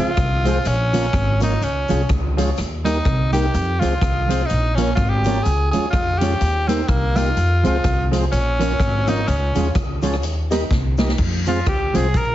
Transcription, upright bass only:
0.00 0.14 C#2 medium
0.17 0.58 C2 medium
0.65 1.06 A#1 medium
1.14 1.54 G#1 loud
1.61 1.85 C#2 medium
1.90 2.06 C2 medium
2.09 2.50 C#2 loud
2.58 2.99 D#2 loud
3.05 3.46 C2 medium
3.54 3.78 F2 loud
3.83 3.99 C#2 medium
4.02 4.42 C2 medium
4.51 4.91 A#1 medium
4.97 5.38 G#1 loud
5.46 5.69 C#2 loud
5.74 5.90 D#2 medium
5.93 6.34 F2 medium
6.41 6.82 D#2 loud
6.88 7.29 C2 medium
7.37 7.61 F2 loud
7.65 7.81 C#2 medium
7.84 8.25 C2 medium
8.32 8.73 A#1 loud
8.80 9.20 G#1 medium
9.28 9.52 C#2 loud
9.56 9.73 D#2 medium
9.75 10.23 C#2 medium
10.23 10.64 D#2 loud
10.71 11.12 C2 medium
11.19 11.59 F2 loud
11.67 11.91 C#2 medium
11.95 12.14 C2 medium
12.14 12.34 A#1 medium

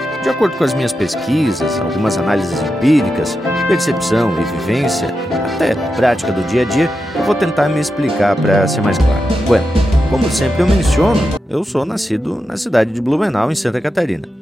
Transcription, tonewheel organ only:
0.00 1.55 E3 medium
0.00 1.55 C4 medium
0.00 1.55 D4 medium
0.00 1.55 D5 medium
0.50 0.65 A5 medium
0.65 1.09 G5 medium
1.12 1.40 E5 medium
1.43 1.58 C5 medium
1.58 2.50 C3 medium
1.58 2.50 G3 medium
1.58 2.50 D4 medium
1.58 1.66 D#4 medium
1.58 2.50 B4 medium
1.64 2.52 E4 medium
2.52 3.43 E3 medium
2.52 3.43 A#3 medium
2.52 3.42 C4 medium
2.52 3.43 D4 medium
2.52 3.43 A4 medium
3.43 5.25 F3 medium
3.43 5.25 A3 medium
3.43 5.25 C4 medium
3.43 3.51 G4 medium
3.49 5.28 A4 medium
5.30 7.11 E2 medium
5.30 7.12 G3 medium
5.30 7.12 C4 medium
5.30 7.12 E4 medium
5.30 5.37 A#4 medium
5.36 7.14 B4 medium
7.14 8.96 G3 medium
7.14 8.96 C4 medium
7.14 8.96 D4 medium
7.14 8.96 F4 medium
7.14 8.96 C5 medium
8.99 10.81 G3 medium
8.99 10.81 C4 medium
8.99 10.81 D4 medium
8.99 10.81 E4 medium
8.99 10.81 D5 medium
10.85 11.37 D3 medium
10.85 11.37 F#3 medium
10.85 11.37 C4 medium
10.85 11.37 D#4 medium
10.85 11.37 A4 medium

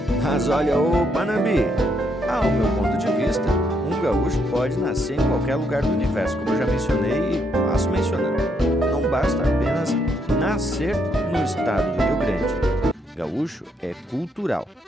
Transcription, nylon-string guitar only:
0.08 0.91 G2 medium
0.08 0.50 F#3 medium
0.08 0.51 B3 medium
0.08 0.51 E4 medium
0.73 1.33 F#3 medium
0.73 1.33 B3 medium
0.73 1.33 E4 medium
0.93 1.76 D3 medium
1.35 1.75 F#3 medium
1.35 1.75 B3 medium
1.35 1.75 E4 medium
1.78 2.41 F#3 medium
1.78 2.39 C4 medium
1.78 2.39 E4 medium
1.78 2.39 A4 medium
2.42 3.02 A3 medium
2.42 3.03 D#4 medium
2.42 3.03 G4 medium
2.63 3.46 B2 medium
3.05 3.45 A3 medium
3.05 3.45 D#4 medium
3.05 3.45 G4 medium
3.48 4.31 E3 medium
3.48 4.09 G3 medium
3.48 4.09 D4 medium
3.48 4.09 F#4 medium
4.11 4.72 G3 medium
4.11 4.72 D4 medium
4.11 4.73 F#4 medium
4.33 5.16 B2 medium
4.76 5.03 G3 medium
4.76 5.04 D4 medium
4.76 5.04 F#4 medium
5.19 6.02 B2 medium
5.19 5.79 A3 medium
5.19 5.79 C#4 medium
5.19 5.79 D#4 medium
5.83 6.43 A3 medium
5.83 6.43 C#4 medium
5.83 6.43 D#4 medium
6.04 6.87 F#3 medium
6.47 6.86 A3 medium
6.47 6.86 C#4 medium
6.47 6.86 D#4 medium
6.89 7.72 A#2 medium
6.89 7.49 A3 medium
6.89 7.49 D4 medium
6.89 7.50 G4 medium
7.54 8.14 A3 medium
7.54 8.14 D4 medium
7.54 8.14 G4 medium
7.75 8.58 F3 medium
8.18 8.44 A3 medium
8.18 8.45 D4 medium
8.18 8.45 G4 medium
8.60 9.43 C#3 medium
8.60 9.02 B3 medium
8.60 9.02 E4 medium
8.60 9.02 G#4 medium
9.24 9.83 E3 medium
9.24 9.83 A#3 medium
9.24 9.84 D4 medium
9.45 10.27 C3 medium
9.86 10.14 E3 medium
9.86 10.14 A#3 medium
9.86 10.14 D4 medium
10.29 11.12 B2 medium
10.29 10.89 F#3 medium
10.29 10.89 G#3 medium
10.29 10.90 D#4 medium
10.92 11.53 F#3 medium
10.92 11.53 G#3 medium
10.92 11.53 D#4 medium
11.14 11.97 F#2 medium
11.56 11.84 F#3 medium
11.56 11.84 G#3 medium
11.56 11.84 D#4 medium
11.98 12.81 F#3 medium
11.98 12.38 C4 medium
11.98 12.38 E4 medium
11.98 12.38 A4 medium
12.40 12.69 C4 medium
12.40 12.69 E4 medium
12.40 12.70 A4 medium
12.83 12.92 F3 medium
12.83 12.92 B3 medium
12.83 12.92 D#4 medium
12.83 12.92 A4 medium

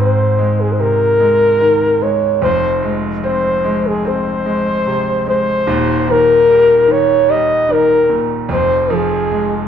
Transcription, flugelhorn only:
0.00 0.62 C5 medium
0.61 0.74 G#4 medium
0.73 0.82 C5 medium
0.80 2.04 A#4 loud
2.03 2.42 C#5 loud
2.44 2.93 C5 loud
3.25 3.88 C5 loud
3.87 4.10 G#4 medium
4.08 5.28 C5 loud
5.29 6.13 C5 loud
6.11 6.93 A#4 loud
6.92 7.32 C#5 loud
7.31 7.74 D#5 loud
7.72 8.25 A#4 loud
8.53 8.95 C5 loud
8.94 9.67 G#4 loud

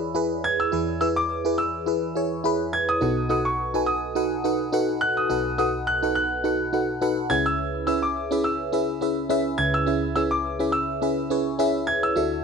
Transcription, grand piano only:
0.00 0.11 E6 medium
0.44 0.59 G#6 loud
0.60 0.99 E6 loud
1.01 1.06 E6 loud
1.16 1.59 D6 loud
1.58 2.40 E6 loud
2.73 2.89 G#6 loud
2.89 3.27 D#6 loud
3.30 3.46 D#6 medium
3.45 3.88 C#6 loud
3.86 4.68 D#6 loud
5.01 5.17 F#6 loud
5.17 5.57 D#6 medium
5.58 5.85 D#6 loud
5.87 5.93 F#6 loud
6.15 6.69 F#6 loud
7.30 7.46 G#6 loud
7.46 7.85 E6 loud
7.87 8.02 E6 medium
8.03 8.45 D6 medium
8.44 9.26 E6 medium
9.58 9.74 G#6 loud
9.74 10.14 E6 loud
10.16 10.21 E6 loud
10.31 10.74 D6 loud
10.72 11.54 E6 loud
11.87 12.03 G#6 loud
12.03 12.43 E6 loud

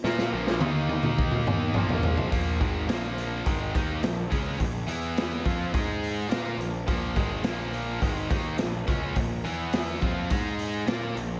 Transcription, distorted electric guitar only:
0.04 0.32 A#3 medium
0.04 0.32 F4 loud
0.04 0.32 A#4 medium
0.32 0.60 A#2 medium
0.32 0.60 F3 medium
0.32 0.60 A#3 medium
0.61 1.74 D#3 medium
0.61 1.74 A#3 loud
0.61 1.75 D#4 loud
1.76 2.30 A#2 medium
1.76 2.31 F3 loud
1.76 2.31 A#3 medium
2.32 2.59 A#2 medium
2.32 2.59 F3 medium
2.32 2.59 A#3 medium
2.60 2.87 G#2 medium
2.60 2.87 D#3 medium
2.60 2.87 G#3 medium
2.87 3.44 A#2 loud
2.87 3.44 F3 medium
2.87 3.44 A#3 loud
3.45 3.73 G#2 medium
3.45 3.72 D#3 medium
3.45 3.73 G#3 loud
3.73 4.01 D#3 medium
3.73 4.01 A#3 medium
3.73 4.02 D#4 medium
4.01 4.24 A#2 medium
4.01 4.25 F3 medium
4.30 4.58 C#3 medium
4.30 4.59 G#3 medium
4.30 4.59 C#4 medium
4.59 4.82 A#2 medium
4.59 4.82 F3 medium
4.88 5.44 E3 medium
4.88 5.44 B3 medium
4.88 5.45 E4 medium
5.44 5.72 F3 medium
5.44 5.73 C4 medium
5.44 5.73 F4 medium
5.74 6.29 G#3 medium
5.74 6.30 D#4 medium
5.74 6.30 G#4 loud
6.29 6.58 A#3 medium
6.29 6.58 F4 medium
6.29 6.58 A#4 medium
6.59 6.82 A#2 soft
6.59 6.82 F3 medium
6.87 7.15 A#2 medium
6.87 7.15 F3 medium
6.87 7.15 A#3 medium
7.15 7.43 G#2 medium
7.15 7.43 D#3 medium
7.15 7.44 G#3 loud
7.44 8.01 A#2 medium
7.44 8.01 F3 medium
7.44 8.01 A#3 loud
8.01 8.29 G#2 medium
8.01 8.29 D#3 loud
8.01 8.30 G#3 loud
8.30 8.58 D#3 medium
8.30 8.58 A#3 medium
8.30 8.58 D#4 medium
8.58 8.81 A#2 medium
8.58 8.82 F3 medium
8.87 9.15 C#3 medium
8.87 9.15 G#3 medium
8.87 9.15 C#4 medium
9.16 9.39 A#2 medium
9.16 9.39 F3 medium
9.44 10.01 E3 medium
9.44 10.01 B3 medium
9.44 10.01 E4 medium
10.01 10.29 F3 medium
10.01 10.29 C4 medium
10.01 10.29 F4 medium
10.30 10.86 G#3 medium
10.30 10.87 D#4 medium
10.30 10.87 G#4 medium
10.88 11.15 A#3 medium
10.88 11.15 F4 medium
10.88 11.15 A#4 medium
11.16 11.39 A#2 soft
11.16 11.39 F3 medium

